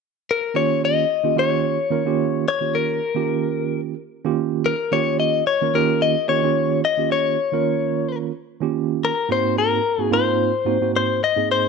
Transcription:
0.31 0.57 A#4 medium
0.54 1.04 D#3 medium
0.54 1.04 A#3 medium
0.54 1.04 C#4 medium
0.54 1.04 F4 medium
0.54 1.05 G4 medium
0.54 0.81 C#5 medium
0.85 1.39 D#5 medium
1.23 1.33 D#3 medium
1.23 1.33 A#3 medium
1.23 1.33 C#4 medium
1.23 1.33 F4 medium
1.23 1.34 G4 medium
1.36 1.76 D#3 medium
1.36 1.76 A#3 medium
1.36 1.77 C#4 medium
1.36 1.77 F4 medium
1.36 1.77 G4 medium
1.36 2.47 C#5 medium
1.90 2.02 D#3 medium
1.90 2.02 A#3 medium
1.90 2.02 C#4 medium
1.90 2.02 F4 medium
1.90 2.02 A#4 medium
2.05 2.44 D#3 medium
2.05 2.44 A#3 medium
2.05 2.44 C#4 medium
2.05 2.44 F4 medium
2.05 2.45 G4 medium
2.48 2.76 C#5 medium
2.60 2.99 D#3 medium
2.60 2.99 A#3 medium
2.60 2.99 C#4 soft
2.60 2.99 F4 medium
2.60 3.00 G4 medium
2.75 3.80 A#4 medium
3.15 3.93 D#3 medium
3.15 3.93 A#3 medium
3.15 3.93 C#4 medium
3.15 3.93 F4 medium
3.15 3.93 G4 medium
4.24 4.73 D#3 medium
4.24 4.73 A#3 medium
4.24 4.73 C#4 medium
4.24 4.73 F4 medium
4.24 4.74 G4 medium
4.66 4.94 A#4 medium
4.91 5.41 D#3 medium
4.91 5.41 A#3 medium
4.91 5.41 C#4 medium
4.91 5.42 F4 medium
4.91 5.42 G4 medium
4.91 5.19 C#5 loud
5.20 5.47 D#5 medium
5.47 5.75 C#5 medium
5.61 5.71 D#3 medium
5.61 5.71 A#3 medium
5.61 5.71 C#4 medium
5.61 5.71 F4 medium
5.61 5.71 A#4 medium
5.74 6.14 D#3 medium
5.74 6.14 A#3 medium
5.74 6.14 C#4 medium
5.74 6.15 F4 medium
5.74 6.15 G4 medium
5.74 6.00 A#4 medium
6.02 6.29 D#5 medium
6.28 6.39 D#3 medium
6.28 6.40 A#3 medium
6.28 6.40 C#4 medium
6.28 6.40 F4 medium
6.28 6.40 G4 medium
6.28 6.80 C#5 loud
6.42 6.81 D#3 medium
6.42 6.81 A#3 medium
6.42 6.82 C#4 medium
6.42 6.82 F4 medium
6.42 6.82 G4 medium
6.85 7.12 D#5 medium
6.97 7.36 D#3 medium
6.97 7.36 A#3 medium
6.97 7.36 C#4 medium
6.97 7.36 F4 medium
6.97 7.37 G4 medium
7.12 8.17 C#5 medium
7.52 8.30 D#3 medium
7.52 8.30 A#3 medium
7.52 8.30 C#4 medium
7.52 8.31 F4 medium
7.52 8.31 A#4 medium
8.61 9.10 D#3 medium
8.61 9.10 A#3 medium
8.61 9.10 C#4 medium
8.61 9.11 F4 medium
8.61 9.11 G4 medium
9.05 9.32 A#4 medium
9.29 9.78 G#2 medium
9.29 9.79 A#3 medium
9.29 9.79 C4 medium
9.29 9.79 D#4 medium
9.29 9.79 F#4 medium
9.29 9.57 C5 medium
9.58 10.02 A#4 medium
9.98 10.08 G#2 medium
9.98 10.08 A#3 medium
9.98 10.08 C4 medium
9.98 10.08 D#4 medium
9.98 10.09 F#4 medium
10.02 10.13 G#4 medium
10.11 10.51 G#2 medium
10.11 10.51 A#3 medium
10.11 10.52 C4 medium
10.11 10.52 D#4 medium
10.11 10.52 F4 medium
10.11 10.91 C5 medium
10.65 10.77 G#2 medium
10.65 10.77 A#3 medium
10.65 10.77 C4 medium
10.65 10.77 D#4 medium
10.65 10.77 F#4 medium
10.81 11.19 G#2 medium
10.81 11.19 A#3 medium
10.81 11.19 C4 medium
10.81 11.20 D#4 medium
10.81 11.20 F#4 medium
10.96 11.21 C5 medium
11.24 11.48 D#5 medium
11.36 11.69 G#2 medium
11.36 11.69 A#3 medium
11.36 11.69 C4 medium
11.36 11.69 D#4 medium
11.36 11.69 G#4 medium
11.51 11.69 C5 loud

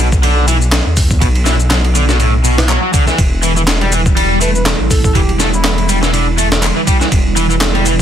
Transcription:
0.00 0.81 B1 loud
0.12 kick loud
0.12 shaker soft
0.23 0.47 D3 loud
0.23 ride medium
0.23 shaker soft
0.48 0.56 E3 loud
0.48 ride medium
0.48 shaker medium
0.62 shaker soft
0.72 snare loud
0.72 clap loud
0.72 ride medium
0.72 shaker soft
0.86 1.17 E2 medium
0.97 kick loud
0.97 open hi-hat medium
0.97 shaker medium
1.11 kick loud
1.11 shaker soft
1.21 2.77 B1 loud
1.21 1.27 B2 medium
1.21 kick loud
1.21 ride medium
1.21 shaker soft
1.35 ride soft
1.46 1.55 E3 loud
1.46 snare soft
1.46 ride medium
1.46 shaker medium
1.60 shaker soft
1.71 1.76 F#3 medium
1.71 snare loud
1.71 clap medium
1.71 ride medium
1.71 shaker soft
1.85 ride soft
1.95 2.04 D3 medium
1.95 ride medium
1.95 shaker medium
2.09 2.19 B2 loud
2.09 snare medium
2.09 shaker soft
2.20 2.33 A2 medium
2.20 ride medium
2.20 shaker soft
2.44 2.57 B2 medium
2.44 ride medium
2.44 shaker medium
2.58 snare loud
2.58 shaker soft
2.69 2.82 F#3 medium
2.69 clap loud
2.69 shaker soft
2.83 2.93 F#3 medium
2.94 3.06 D3 medium
2.94 kick loud
2.94 ride medium
2.94 shaker medium
3.07 3.18 E3 medium
3.07 snare soft
3.07 shaker soft
3.18 4.74 E1 loud
3.18 8.01 D3 medium
3.18 8.01 G3 medium
3.18 8.01 E4 medium
3.18 kick loud
3.18 ride loud
3.18 shaker soft
3.43 3.51 E3 loud
3.43 ride medium
3.43 shaker medium
3.57 3.61 E3 medium
3.57 shaker soft
3.67 snare loud
3.67 clap loud
3.67 ride medium
3.67 shaker soft
3.81 3.91 G3 medium
3.81 ride soft
3.92 4.01 E3 medium
3.92 ride medium
3.92 shaker medium
4.06 kick loud
4.06 shaker soft
4.17 4.40 G3 loud
4.17 ride medium
4.17 shaker soft
4.41 4.50 A3 loud
4.41 4.50 B4 medium
4.41 ride medium
4.41 shaker medium
4.55 4.62 B4 medium
4.55 shaker soft
4.66 snare loud
4.66 clap loud
4.66 ride medium
4.66 shaker soft
4.80 5.11 A1 medium
4.90 4.99 A4 medium
4.90 kick loud
4.90 open hi-hat medium
4.90 shaker medium
5.04 5.11 A4 medium
5.04 kick loud
5.04 shaker soft
5.15 6.71 E1 loud
5.15 5.20 E3 medium
5.15 5.31 G4 medium
5.15 kick loud
5.15 ride loud
5.15 shaker soft
5.29 ride soft
5.40 5.48 A3 loud
5.40 snare soft
5.40 ride medium
5.40 shaker medium
5.54 5.89 E4 medium
5.54 shaker soft
5.64 5.70 B3 medium
5.64 snare loud
5.64 clap loud
5.64 ride medium
5.64 shaker soft
5.78 ride soft
5.89 5.97 G3 medium
5.89 ride medium
5.89 shaker medium
6.02 6.12 E3 loud
6.02 snare medium
6.02 shaker soft
6.13 6.26 D3 medium
6.13 ride medium
6.13 shaker soft
6.38 6.46 A3 loud
6.38 ride medium
6.38 shaker medium
6.52 snare loud
6.52 shaker soft
6.63 clap loud
6.63 ride medium
6.63 shaker soft
6.76 6.80 E3 medium
6.87 6.96 G3 medium
6.87 kick loud
6.87 ride medium
6.87 shaker medium
7.01 7.05 E3 medium
7.01 snare soft
7.01 shaker soft
7.12 8.01 E1 loud
7.12 kick loud
7.12 ride loud
7.12 shaker soft
7.36 7.45 E3 loud
7.36 ride medium
7.36 shaker medium
7.50 7.54 E3 medium
7.50 shaker soft
7.61 snare loud
7.61 clap loud
7.61 ride medium
7.61 shaker soft
7.75 7.85 G3 medium
7.75 ride soft
7.85 7.94 E3 medium
7.85 ride medium
7.85 shaker medium

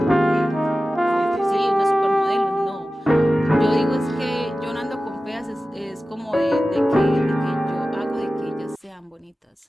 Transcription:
0.00 0.10 A3 medium
0.00 0.10 C#4 medium
0.07 1.27 D#3 medium
0.07 1.28 G#3 medium
0.07 1.28 A#3 medium
0.07 1.28 C4 medium
0.07 0.48 F4 medium
0.07 1.29 G4 medium
0.54 0.91 D#4 medium
0.96 1.40 F4 medium
1.38 2.86 G4 medium
3.06 3.39 D#3 medium
3.06 3.39 G#3 medium
3.06 3.40 A#3 medium
3.06 3.40 C4 medium
3.06 3.41 A#4 medium
3.49 4.70 E3 medium
3.49 4.70 A3 medium
3.49 4.70 B3 medium
3.49 4.71 C#4 medium
3.49 4.71 G#4 medium
6.33 6.51 E4 medium
6.33 6.50 C#5 medium
6.52 6.75 D#4 medium
6.52 6.74 B4 medium
6.76 7.16 C#4 medium
6.76 7.16 A4 medium
6.93 8.13 D#3 medium
6.93 8.13 G#3 medium
6.93 8.14 A#3 medium
6.93 8.14 C4 medium
6.93 8.15 G4 medium

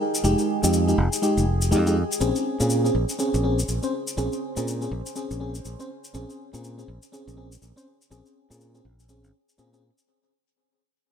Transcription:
0.00 3.88 D#4 medium
0.00 3.93 G#4 medium
0.00 2.21 G5 medium
0.15 shaker medium
0.24 0.34 F1 medium
0.24 0.60 G#3 medium
0.24 0.60 D#4 medium
0.24 0.60 G4 loud
0.24 shaker medium
0.38 shaker soft
0.63 0.92 F2 medium
0.63 0.84 G#3 medium
0.63 0.85 D#4 medium
0.63 0.85 G4 medium
0.63 shaker medium
0.73 shaker medium
0.88 0.97 G#3 medium
0.88 0.98 D#4 medium
0.88 0.98 G4 medium
0.88 shaker soft
0.98 1.07 F1 loud
1.13 shaker medium
1.22 1.45 G#3 medium
1.22 1.45 D#4 medium
1.22 1.45 G4 medium
1.22 shaker medium
1.37 1.73 F1 medium
1.37 shaker soft
1.61 shaker medium
1.71 2.02 F2 medium
1.71 1.83 G#3 medium
1.71 1.83 D#4 medium
1.71 1.83 G4 loud
1.71 shaker medium
1.86 1.96 G#3 medium
1.86 1.96 D#4 medium
1.86 1.96 G4 loud
1.86 shaker soft
2.12 shaker medium
2.20 2.30 A#1 loud
2.20 2.56 C4 medium
2.20 2.57 C#4 medium
2.20 10.08 C#4 medium
2.20 2.57 G#4 medium
2.20 shaker medium
2.36 10.08 C5 medium
2.36 shaker soft
2.60 2.89 A#2 medium
2.60 2.81 C4 medium
2.60 2.81 C#4 medium
2.60 2.82 G#4 medium
2.60 shaker medium
2.70 shaker medium
2.84 2.94 C4 medium
2.84 2.95 C#4 medium
2.84 2.95 G#4 medium
2.84 shaker soft
2.95 3.04 A#1 medium
3.09 shaker medium
3.19 3.41 C4 medium
3.19 3.42 C#4 medium
3.19 3.42 G#4 medium
3.19 shaker medium
3.34 3.63 A#1 medium
3.34 shaker soft
3.43 3.58 C4 medium
3.43 3.58 C#4 medium
3.43 3.59 G#4 medium
3.59 shaker medium
3.68 3.78 A#1 medium
3.68 shaker medium
3.83 3.93 C4 medium
3.83 3.93 C#4 medium
3.83 3.93 C5 medium
3.83 shaker soft
3.99 7.57 G#5 medium
4.07 shaker medium
4.17 4.27 A#1 medium
4.17 4.53 C4 medium
4.17 4.53 C#4 medium
4.17 4.54 G#4 medium
4.17 shaker medium
4.32 shaker soft
4.56 4.86 A#2 medium
4.56 4.78 C4 medium
4.56 4.78 C#4 medium
4.56 4.78 G#4 medium
4.56 shaker medium
4.68 shaker medium
4.81 4.91 C4 medium
4.81 4.91 C#4 medium
4.81 4.91 G#4 medium
4.81 shaker soft
4.91 5.01 A#1 medium
5.06 shaker medium
5.15 5.38 C4 medium
5.15 5.38 C#4 medium
5.15 5.38 G#4 medium
5.15 shaker medium
5.31 5.59 A#1 medium
5.31 shaker soft
5.40 5.55 C4 medium
5.40 5.55 C#4 medium
5.40 5.55 G#4 medium
5.55 shaker medium
5.65 5.75 A#1 medium
5.65 shaker medium
5.79 5.89 C4 medium
5.79 5.90 C#4 medium
5.79 5.90 C5 medium
5.79 shaker soft
6.04 shaker medium
6.14 6.24 A#1 medium
6.14 6.50 C4 medium
6.14 6.50 C#4 medium
6.14 6.50 G#4 medium
6.14 shaker soft
6.30 shaker soft
6.53 6.82 A#2 medium
6.53 6.74 C4 medium
6.53 6.75 C#4 medium
6.53 6.75 G#4 medium
6.53 shaker medium
6.64 shaker medium
6.78 6.88 C4 medium
6.78 6.88 C#4 medium
6.78 6.88 G#4 medium
6.78 shaker soft
6.88 6.97 A#1 loud
7.02 shaker medium
7.12 7.35 C4 medium
7.12 7.35 C#4 medium
7.12 7.35 G#4 medium
7.12 shaker medium
7.27 7.56 A#1 medium
7.27 shaker soft
7.37 7.52 C4 medium
7.37 7.52 C#4 medium
7.37 7.52 G#4 medium
7.43 10.08 G5 medium
7.52 shaker medium
7.62 7.71 A#1 medium
7.62 shaker medium
7.76 7.86 C4 medium
7.76 7.86 C#4 medium
7.76 7.87 C5 medium
7.76 shaker soft
8.02 shaker medium
8.11 8.20 A#1 medium
8.11 8.47 C4 medium
8.11 8.47 C#4 medium
8.11 8.47 G#4 loud
8.11 shaker medium
8.26 shaker soft
8.50 8.79 A#2 medium
8.50 8.71 C4 medium
8.50 8.71 C#4 medium
8.50 8.72 G#4 medium
8.50 shaker medium
8.61 shaker medium
8.74 8.84 C4 medium
8.74 8.85 C#4 medium
8.74 8.85 G#4 medium
8.74 shaker soft
8.85 9.24 A#1 medium
8.99 shaker medium
9.09 9.31 C4 medium
9.09 9.32 C#4 medium
9.09 9.32 G#4 medium
9.09 shaker medium
9.24 9.30 G#1 medium
9.24 shaker soft
9.49 shaker medium
9.58 9.89 A#2 medium
9.58 9.70 C4 medium
9.58 9.70 C#4 medium
9.58 9.70 G#4 loud
9.58 shaker medium
9.73 9.83 C4 medium
9.73 9.83 C#4 medium
9.73 9.83 G#4 loud
9.73 shaker soft
9.98 shaker medium

